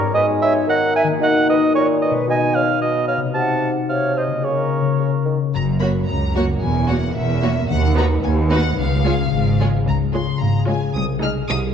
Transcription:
0.00 1.15 G#2 medium
0.00 0.10 A#3 soft
0.00 1.17 B3 soft
0.00 0.10 C#4 soft
0.00 0.14 A#4 medium
0.00 0.15 A#4 soft
0.06 1.12 D#4 soft
0.11 0.59 G#3 medium
0.11 1.16 F#4 soft
0.11 0.27 D#5 medium
0.15 0.21 B4 medium
0.41 0.68 C#5 medium
0.41 0.54 E5 medium
0.67 1.12 D#3 medium
0.67 0.75 D#5 medium
0.67 0.95 F#5 medium
0.95 1.01 E5 medium
0.95 1.08 G#5 medium
1.03 2.21 D#3 medium
1.08 2.23 A#3 soft
1.13 2.18 D#4 soft
1.17 2.27 F#4 soft
1.21 1.66 D#3 medium
1.21 1.27 D#5 medium
1.21 1.48 F#5 medium
1.49 1.55 B4 medium
1.49 1.75 D#5 medium
1.74 2.19 A#2 medium
1.74 1.81 A#4 medium
1.74 1.87 C#5 medium
2.02 2.28 B4 medium
2.02 2.14 D#5 medium
2.10 3.28 B2 soft
2.15 3.31 G#3 soft
2.19 3.25 D#4 soft
2.27 2.67 B2 medium
2.27 2.35 D#5 medium
2.27 2.56 G#5 medium
2.55 2.61 C#5 medium
2.55 2.81 F5 medium
2.81 3.26 B2 soft
2.81 2.87 B4 medium
2.81 3.08 D#5 medium
3.07 3.13 C#5 medium
3.07 3.20 F5 medium
3.17 4.37 C3 soft
3.21 4.40 C4 soft
3.26 4.42 D#4 soft
3.26 4.40 F#4 soft
3.34 3.80 C3 soft
3.34 3.70 F#5 medium
3.34 3.69 A5 medium
3.89 4.35 C3 soft
3.89 4.15 C#5 medium
3.89 4.19 F5 medium
4.17 4.23 C5 soft
4.17 4.46 D#5 soft
4.27 4.80 C#3 soft
4.32 4.95 A#3 soft
4.36 4.89 C#4 soft
4.41 4.90 C#3 soft
4.41 5.00 F#4 soft
4.41 5.26 A#4 soft
4.41 5.27 C#5 medium
4.81 5.47 C#3 soft
4.86 5.50 G#3 soft
4.90 6.79 C#4 soft
4.95 5.54 F4 soft
4.99 5.12 C#3 soft
5.25 5.38 D#3 soft
5.54 6.00 F#1 soft
5.54 6.64 F#2 soft
5.54 6.00 F#2 soft
5.54 5.62 A#5 medium
5.72 7.72 A#3 soft
5.81 5.89 A#3 soft
5.81 5.89 F#4 soft
5.81 5.91 F#4 soft
5.81 5.90 C#5 soft
5.81 5.89 B5 soft
5.91 6.44 F#4 soft
6.08 6.53 C#2 soft
6.08 6.54 C#2 soft
6.08 7.32 C#5 soft
6.08 6.35 A#5 medium
6.27 6.97 A#4 soft
6.36 6.44 A#3 soft
6.36 6.44 F#4 soft
6.36 6.44 C#5 soft
6.36 6.44 F#5 soft
6.45 8.80 F#4 soft
6.62 7.07 E1 soft
6.62 7.07 E2 soft
6.62 7.72 E3 soft
6.62 6.89 G#5 medium
6.81 7.72 C#4 soft
6.88 6.97 A#3 soft
6.88 6.96 F#4 soft
6.88 6.97 F#4 soft
6.88 6.96 C#5 soft
6.88 7.16 F#5 medium
6.98 7.50 A#4 soft
7.15 7.60 E1 soft
7.15 7.60 E2 soft
7.15 7.68 E5 medium
7.15 8.21 F#5 soft
7.33 7.71 C#5 soft
7.41 7.49 A#3 soft
7.41 7.50 F#4 soft
7.41 7.51 C#5 soft
7.51 7.71 A#4 soft
7.68 8.13 D#2 medium
7.68 8.14 D#2 medium
7.68 8.79 D#3 medium
7.68 7.95 F#5 medium
7.87 8.79 D#4 soft
7.95 8.03 B3 medium
7.95 8.03 D#4 soft
7.95 8.06 F#4 soft
7.95 8.06 B4 soft
7.95 8.04 A#5 medium
8.05 8.58 B4 soft
8.22 8.68 D#2 medium
8.22 8.68 D#2 soft
8.22 8.79 F#5 medium
8.22 8.33 G#5 medium
8.40 8.79 D#5 soft
8.50 8.58 B3 soft
8.50 8.58 D#4 soft
8.50 8.60 F#4 soft
8.50 8.60 B4 soft
8.50 8.77 F#5 medium
8.59 8.79 B4 soft
8.76 9.22 C#2 medium
8.76 9.23 C#2 soft
8.76 9.85 C#3 soft
8.76 9.58 F5 medium
8.95 10.03 G#3 soft
9.04 9.12 G#3 soft
9.04 9.13 F4 soft
9.04 9.14 G#4 soft
9.04 9.14 C#5 soft
9.13 9.49 G#4 soft
9.30 9.76 G#1 soft
9.30 9.77 G#2 soft
9.30 10.39 F5 soft
9.50 10.21 G#4 soft
9.60 9.68 G#3 soft
9.60 9.68 F4 soft
9.60 9.69 G#4 soft
9.60 9.68 C#5 soft
9.68 10.76 F4 soft
9.86 10.29 C#2 soft
9.86 10.30 C#2 soft
9.86 10.96 C#3 soft
9.86 9.96 A#5 medium
10.04 11.11 G#3 soft
10.13 10.34 G#3 soft
10.13 10.34 F4 soft
10.13 10.34 G#4 soft
10.13 10.34 C#5 soft
10.13 10.40 C6 medium
10.22 10.58 G#4 soft
10.39 10.83 G#1 soft
10.39 10.83 G#2 soft
10.39 10.96 F5 soft
10.39 10.67 A#5 medium
10.59 11.30 G#4 soft
10.67 10.88 G#3 soft
10.67 10.88 F4 soft
10.67 10.88 G#4 soft
10.67 10.88 C#5 soft
10.67 10.94 G#5 medium
10.77 10.97 F4 soft
10.94 11.37 C2 medium
10.94 11.73 C3 soft
10.94 11.02 D#6 medium
11.13 11.73 G#3 soft
11.21 11.41 G#3 medium
11.21 11.41 D#4 soft
11.21 11.41 G#4 medium
11.21 11.41 D#5 medium
11.21 11.31 F6 medium
11.31 11.66 G#4 soft
11.49 11.73 C2 medium
11.49 11.73 D#5 medium
11.49 11.57 D#6 medium
11.67 11.73 G#4 medium

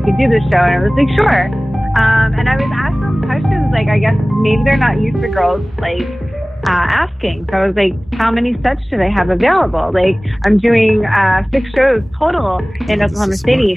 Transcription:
0.00 0.45 C2 loud
0.00 0.04 C3 medium
0.00 1.10 C3 medium
0.00 0.25 D#3 medium
0.00 0.46 G3 loud
0.00 1.71 G3 medium
0.00 0.68 C4 medium
0.00 1.70 C4 medium
0.00 1.70 D#4 medium
0.00 0.25 C5 medium
0.00 5.11 C5 medium
0.00 0.22 G5 loud
0.00 closed hi-hat medium
0.25 1.32 D#3 medium
0.25 0.43 G#5 medium
0.25 closed hi-hat medium
0.36 closed hi-hat medium
0.46 0.78 C2 loud
0.46 1.30 G3 medium
0.68 1.74 C4 loud
0.68 0.86 A#5 medium
0.68 cross-stick loud
0.68 closed hi-hat medium
0.79 1.09 C2 loud
0.89 1.74 C5 medium
0.89 1.07 C6 medium
0.89 closed hi-hat medium
1.10 1.72 C2 loud
1.10 1.70 G5 medium
1.22 closed hi-hat medium
1.31 1.74 G3 loud
1.31 finger snap medium
1.31 snare loud
1.53 cross-stick medium
1.53 open hi-hat medium
1.74 2.08 G#1 loud
1.74 2.81 G#2 medium
1.74 5.11 G#3 medium
1.74 5.11 C4 medium
1.74 5.11 D#4 medium
1.74 1.92 G5 loud
1.74 closed hi-hat medium
1.95 3.02 C3 medium
1.95 2.13 G#5 medium
1.95 closed hi-hat medium
2.07 2.16 G#2 loud
2.07 closed hi-hat medium
2.17 2.37 G#1 loud
2.17 3.01 D#3 medium
2.38 2.58 G#1 loud
2.38 3.44 G#3 loud
2.38 2.56 A#5 medium
2.38 cross-stick loud
2.38 closed hi-hat medium
2.59 3.66 C4 medium
2.59 2.90 C6 loud
2.59 finger snap medium
2.59 snare loud
2.59 closed hi-hat medium
2.80 3.03 G#1 loud
2.92 3.00 D6 medium
3.02 3.15 G#2 loud
3.02 3.86 D#3 loud
3.02 3.42 D#6 medium
3.02 closed hi-hat medium
3.13 3.23 G#1 loud
3.23 3.44 G#2 loud
3.23 cross-stick medium
3.23 closed hi-hat medium
3.44 3.67 G#1 loud
3.44 4.51 G#2 medium
3.44 3.62 G5 loud
3.44 closed hi-hat medium
3.65 3.86 A#1 loud
3.65 4.72 C3 medium
3.65 3.83 G#5 medium
3.65 closed hi-hat medium
3.71 closed hi-hat medium
3.77 closed hi-hat medium
3.82 closed hi-hat medium
3.87 4.10 G#2 loud
3.87 4.71 D#3 medium
4.08 4.19 A#1 loud
4.08 5.15 G#3 loud
4.08 4.26 A#5 medium
4.08 cross-stick loud
4.08 closed hi-hat medium
4.19 4.49 G#2 loud
4.29 5.15 C4 medium
4.29 4.48 C6 medium
4.29 closed hi-hat medium
4.51 5.12 G#1 loud
4.51 5.11 G#5 medium
4.62 closed hi-hat medium
4.72 5.15 D#3 loud
4.72 finger snap medium
4.72 snare loud
4.93 cross-stick medium
4.93 closed hi-hat medium
5.14 5.49 C2 loud
5.14 5.32 G4 loud
5.14 downlifter medium
5.36 5.54 G#4 medium
5.47 5.57 D2 loud
5.57 5.78 C2 loud
5.78 6.19 C2 loud
5.78 5.96 A#4 medium
5.78 cross-stick loud
6.00 6.30 C5 medium
6.00 finger snap medium
6.00 snare loud
6.21 6.55 C2 loud
6.32 6.41 D5 medium
6.42 6.82 D#5 medium
6.53 6.63 D#3 loud
6.63 6.84 C2 loud
6.63 cross-stick medium
6.85 7.26 C2 loud
7.27 7.89 C2 loud
7.49 cross-stick loud
7.91 8.52 C2 loud
8.12 finger snap medium
8.12 snare loud
8.34 cross-stick medium
8.55 8.89 G#1 loud
8.87 8.97 G#2 loud
8.97 9.18 G#1 loud
9.19 9.39 G#1 loud
9.19 cross-stick loud
9.40 finger snap medium
9.40 snare loud
9.61 9.84 G#1 loud
9.83 9.95 G#2 loud
9.94 10.03 G#1 loud
10.04 10.24 G#2 loud
10.04 cross-stick medium
10.25 10.48 G#1 loud
10.46 10.67 A#1 loud
10.68 10.91 G#2 loud
10.89 11.00 A#1 loud
10.89 cross-stick loud
11.00 11.30 G#2 loud
11.32 11.93 G#1 loud
11.53 finger snap medium
11.53 snare loud
11.74 cross-stick medium
11.95 12.29 C2 loud
11.95 closed hi-hat medium
12.28 12.37 D2 loud
12.28 closed hi-hat medium
12.38 12.58 C2 loud
12.59 13.00 C2 loud
12.59 cross-stick loud
12.59 closed hi-hat medium
12.70 closed hi-hat medium
12.80 finger snap medium
12.80 snare loud
12.80 closed hi-hat medium
13.02 13.36 C2 loud
13.13 closed hi-hat medium
13.34 13.44 D#3 loud
13.44 13.65 C2 loud
13.44 cross-stick medium
13.44 closed hi-hat medium

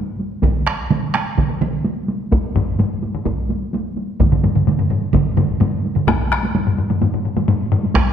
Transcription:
0.07 taiko high soft
0.19 taiko high soft
0.31 taiko high soft
0.42 taiko medium
0.42 taiko mid medium
0.42 taiko high medium
0.55 taiko high soft
0.67 taiko rim medium
0.90 taiko mid medium
0.90 taiko high medium
1.03 taiko high soft
1.14 taiko rim medium
1.14 taiko high soft
1.26 taiko high soft
1.38 taiko medium
1.38 taiko mid medium
1.38 taiko high medium
1.49 taiko mid medium
1.49 taiko high soft
1.61 taiko mid medium
1.61 taiko high soft
1.74 taiko high soft
1.84 taiko high medium
1.96 taiko high soft
2.08 taiko high soft
2.20 taiko high soft
2.32 taiko loud
2.32 taiko high medium
2.43 taiko high soft
2.55 taiko low-mid medium
2.55 taiko high medium
2.79 taiko low-mid medium
2.79 taiko high medium
2.91 taiko high soft
3.03 taiko high soft
3.14 taiko low-mid medium
3.14 taiko high soft
3.26 taiko medium
3.26 taiko high medium
3.38 taiko high soft
3.49 taiko high soft
3.61 taiko high soft
3.73 taiko high medium
3.85 taiko high soft
3.96 taiko high soft
4.20 taiko medium
4.20 taiko low-mid medium
4.20 taiko mid medium
4.20 taiko high medium
4.32 taiko low-mid medium
4.32 taiko mid medium
4.32 taiko high soft
4.43 taiko low-mid medium
4.43 taiko mid medium
4.43 taiko high medium
4.55 taiko low-mid medium
4.55 taiko mid medium
4.67 taiko low-mid medium
4.67 taiko mid medium
4.67 taiko high medium
4.79 taiko low-mid medium
4.79 taiko mid medium
4.79 taiko high soft
4.90 taiko low-mid medium
4.90 taiko mid medium
5.03 taiko high soft
5.13 taiko medium
5.13 taiko low-mid medium
5.13 taiko mid medium
5.13 taiko high medium
5.26 taiko high soft
5.37 taiko low-mid medium
5.37 taiko mid medium
5.37 taiko high medium
5.50 taiko high soft
5.60 taiko low-mid medium
5.60 taiko mid medium
5.60 taiko high medium
5.73 taiko high soft
5.84 taiko high soft
5.96 taiko low-mid medium
5.96 taiko mid medium
5.96 taiko high soft
6.08 taiko rim medium
6.08 taiko loud
6.08 taiko high medium
6.32 taiko rim medium
6.43 taiko high medium
6.55 taiko low-mid medium
6.55 taiko high medium
6.67 taiko low-mid medium
6.78 taiko low-mid medium
6.90 taiko low-mid medium
6.90 taiko high medium
7.01 taiko low-mid medium
7.01 taiko high medium
7.14 taiko low-mid medium
7.25 taiko low-mid medium
7.37 taiko low-mid medium
7.37 taiko high medium
7.48 taiko low-mid loud
7.48 taiko high medium
7.72 taiko low-mid medium
7.83 taiko high medium
7.95 taiko rim medium
7.95 taiko loud
7.95 taiko high medium

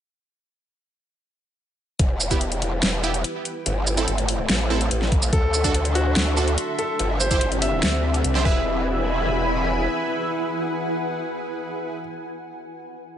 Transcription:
1.99 2.81 E1 loud
1.99 4.33 E4 medium
1.99 3.64 E4 medium
1.99 3.64 G4 medium
1.99 3.64 B4 medium
1.99 kick loud
1.99 closed hi-hat medium
2.20 shaker medium
2.31 2.39 B3 medium
2.31 2.39 E4 medium
2.31 2.39 G4 medium
2.31 kick medium
2.31 closed hi-hat medium
2.31 shaker medium
2.35 3.66 B4 medium
2.41 closed hi-hat medium
2.52 closed hi-hat medium
2.62 open hi-hat medium
2.75 4.33 G5 medium
2.83 3.23 E1 loud
2.83 snare loud
2.83 closed hi-hat medium
3.03 3.12 B3 medium
3.03 3.12 E4 medium
3.03 3.12 G4 medium
3.03 shaker medium
3.14 closed hi-hat medium
3.24 closed hi-hat medium
3.45 closed hi-hat medium
3.66 4.06 G1 loud
3.66 5.31 A3 medium
3.66 5.31 A4 medium
3.66 7.59 A4 medium
3.66 5.31 C5 medium
3.66 5.31 E5 loud
3.66 closed hi-hat medium
3.87 shaker medium
3.97 4.06 C4 medium
3.97 4.06 E4 medium
3.97 4.06 A4 medium
3.97 closed hi-hat medium
3.97 shaker medium
4.08 4.48 G1 loud
4.08 closed hi-hat medium
4.12 8.45 E5 medium
4.12 5.99 C6 medium
4.18 closed hi-hat medium
4.29 open hi-hat medium
4.49 4.90 A1 loud
4.49 snare loud
4.49 closed hi-hat medium
4.70 4.79 C4 medium
4.70 4.79 E4 medium
4.70 4.79 A4 medium
4.81 closed hi-hat medium
4.91 5.31 A1 loud
4.91 closed hi-hat medium
5.02 snare soft
5.12 kick loud
5.12 closed hi-hat medium
5.22 shaker medium
5.33 6.14 D2 loud
5.33 6.98 D4 medium
5.33 7.66 D4 medium
5.33 6.98 F#4 medium
5.33 6.98 A4 medium
5.33 5.87 A4 loud
5.33 kick loud
5.33 closed hi-hat medium
5.54 shaker medium
5.64 5.72 D4 medium
5.64 5.72 F#4 medium
5.64 5.72 A4 medium
5.64 kick medium
5.64 closed hi-hat medium
5.64 shaker medium
5.74 closed hi-hat medium
5.85 closed hi-hat medium
5.95 6.70 F#4 loud
5.95 open hi-hat medium
6.01 7.66 F#5 medium
6.16 6.56 D2 loud
6.16 snare loud
6.16 closed hi-hat medium
6.37 6.46 D4 medium
6.37 6.46 F#4 medium
6.37 6.46 A4 medium
6.37 shaker medium
6.48 closed hi-hat medium
6.58 closed hi-hat medium
6.79 7.05 A4 medium
6.79 closed hi-hat medium
6.99 7.40 G1 loud
6.99 8.45 C4 medium
6.99 8.44 C4 medium
6.99 8.44 E4 medium
6.99 8.44 G4 medium
6.99 closed hi-hat medium
7.12 8.45 D5 medium
7.20 7.47 C5 medium
7.20 shaker medium
7.31 7.39 E4 medium
7.31 7.39 G4 medium
7.31 7.39 C5 medium
7.31 kick medium
7.31 closed hi-hat medium
7.31 shaker medium
7.41 7.81 G1 loud
7.41 closed hi-hat medium
7.52 closed hi-hat medium
7.62 8.44 E5 loud
7.62 open hi-hat medium
7.83 8.23 D2 loud
7.83 snare loud
7.83 closed hi-hat medium
8.14 closed hi-hat medium
8.24 8.45 C2 loud
8.24 closed hi-hat medium
8.35 8.43 E4 medium
8.35 8.43 G4 medium
8.35 8.43 C5 medium
8.35 snare soft
8.45 9.87 E1 loud
8.45 11.99 E4 medium
8.45 11.99 G#4 medium
8.45 11.99 B4 loud
8.45 11.99 E5 medium
8.45 11.99 G#5 medium
8.45 11.99 B5 medium
8.45 kick loud
8.52 12.05 B4 medium
8.79 12.32 F#5 medium
8.85 12.38 G#5 medium

